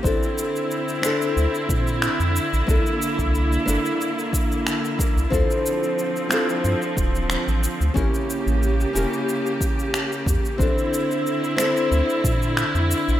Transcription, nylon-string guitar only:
\new Staff \with { instrumentName = "Nylon-string guitar" } { \time 4/4 \key bes \lydian \tempo 4 = 91 <c' d' e' a'>4. <c' d' e' a'>2~ <c' d' e' a'>8 | <bes d' e' a'>4. <bes d' e' a'>2 <bes d' e' bes'>8 | <c' e' f' a'>4. <c' e' f' a'>2~ <c' e' f' a'>8 | <cis' e' g' bes'>4. <cis' e' g' bes'>2~ <cis' e' g' bes'>8 |
<c' d' e' a'>4. <c' d' e' a'>2~ <c' d' e' a'>8 | }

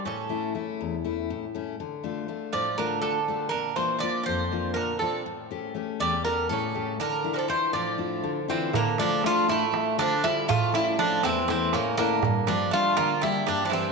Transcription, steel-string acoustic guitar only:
\new Staff \with { instrumentName = "Steel-string acoustic guitar" } { \time 7/8 \key d \minor \tempo 4 = 121 a,8 <a cis' e'>8 <a cis' e'>8 e,8 <a cis' e'>8 a,8 <a cis' e'>8 | d8 <a d' f'>8 <a d' f'>8 a,8 <a d' f'>8 d8 <a d' f'>8 | bes,8 <bes d' f'>8 <bes d' f'>8 f,8 <bes d' f'>8 bes,8 <bes d' f'>8 | a,8 <a cis' g'>8 <a cis' g'>8 e,8 <a cis' g'>8 a,8 <a cis' g'>8 |
d8 <d' e' f'>8 <d' e' f'>8 a,8 <d' e' f'>8 d8 <d' e' f'>8 | d8 <a d' f'>8 <a d' f'>8 a,8 <a d' f'>8 d8 <a d' f'>8 | a,8 <a cis' e'>8 <a cis' e'>8 e,8 <a cis' e'>8 a,8 <a cis' e'>8 | g,8 <g bes d'>8 <g bes d'>8 d8 <g bes d'>8 g,8 <g bes d'>8 | }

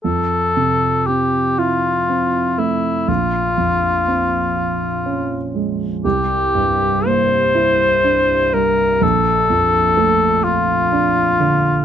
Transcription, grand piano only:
\new Staff \with { instrumentName = "Grand piano" } { \time 6/8 \key f \major \tempo 4. = 40 f,8 c8 c'8 e'8 c'8 a8 | bes,,8 f,8 c'8 f'8 des'8 aes8 | c,8 g,8 bes8 e'8 d'8 g8 | bes,,8 f,8 a8 f'8 d'8 d8 | }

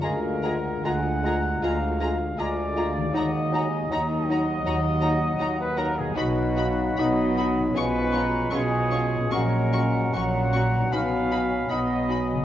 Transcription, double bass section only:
\new Staff \with { instrumentName = "Double bass section" } { \clef bass \time 4/4 \key b \lydian \tempo 4 = 78 d,4 d,4 d,4 d,4 | dis,4 dis,4 dis,4 dis,4 | b,,4 b,,4 b,,4 b,,4 | ais,,4 ais,,4 b,,4 b,,4 | }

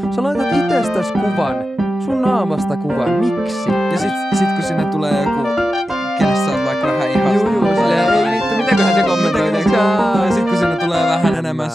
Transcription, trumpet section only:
\new Staff \with { instrumentName = "Trumpet section" } { \time 4/4 \key g \minor \tempo 4 = 190 << { r4 g''4 f''8 ees''8 d''8 g''8~ | g''4 r2. | r4 c''4 d''4 d''8 c''8~ | c''8 g''2. r8 |
c''4 d''4 g''8 f''4 ees''8~ | ees''8 d''4 c''2 r8 | d''4 f''4 a''4 g''8 f''8~ | f''8 ees''8.~ ees''32 d''32 c''8 d''8 c''4 r8 |
c''4 d''4 g''8 f''4 r8 | } \\ { r4 d''4 d''8 c''8 a'8 ees''8~ | ees''4 r2. | r4 g'4 a'4 a'8 a'8~ | a'8 ees''2. r8 |
g'4 bes'4 d''8 d''4 c''8~ | c''8 bes'4 g'2 r8 | bes'4 d''4 f''4 d''8 c''8~ | c''8 c''4 a'8 g'8 a'4 r8 |
g'4 bes'4 d''8 d''4 r8 | } >> }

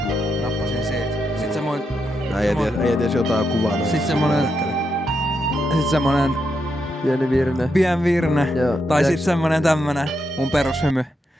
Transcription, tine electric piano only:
\new Staff \with { instrumentName = "Tine electric piano" } { \time 6/8 \key f \dorian \tempo 4. = 44 <aes ees' g' bes' c''>2. | <f a c' g' ees''>2. | <d c' ees' f' aes' d''>2. | <f c' g' aes' bes' ees''>2. | }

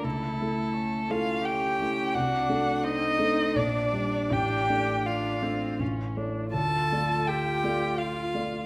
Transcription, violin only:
\new Staff \with { instrumentName = "Violin" } { \time 3/4 \key d \minor \tempo 4 = 85 a'4. f''8 g''4 | fis''4 ees''4 d''4 | g''4 f''4 r4 | a''4 g''4 f''4 | }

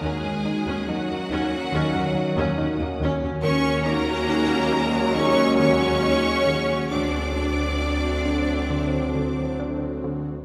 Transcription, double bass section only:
\new Staff \with { instrumentName = "Double bass section" } { \clef bass \time 4/4 \key ees \minor \tempo 4 = 69 ees,16 ees,16 r16 ees,16 ees,16 ees,16 ees,16 r16 ees,16 ees,16 r16 ees,16 ees,16 ees,16 ees,16 ees,16 | ees,1 | d,2.~ d,8. r16 | }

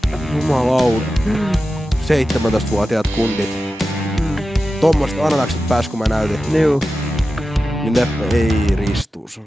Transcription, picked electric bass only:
\new Staff \with { instrumentName = "Picked electric bass" } { \clef bass \time 4/4 \key dis \phrygian \tempo 4 = 80 dis,4 dis,8. dis8. dis,8. cis,8 r16 | g,4 g,8. g8. g,8. e,8 r16 | d,4 d,8. d8. d,8 cis,8 b,,8 | }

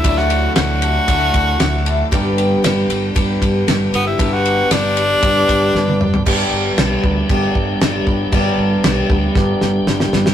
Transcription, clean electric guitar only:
\new Staff \with { instrumentName = "Clean electric guitar" } { \time 4/4 \key g \lydian \tempo 4 = 116 <d fis a d' e'>1 | <g, d g b d' g'>1 | <g, d g b d' g'>1 | <g, d g b d' g'>2 <g, d g b d' g'>2 |
<g, d g b d' g'>2 <g, d g b d' g'>2 | }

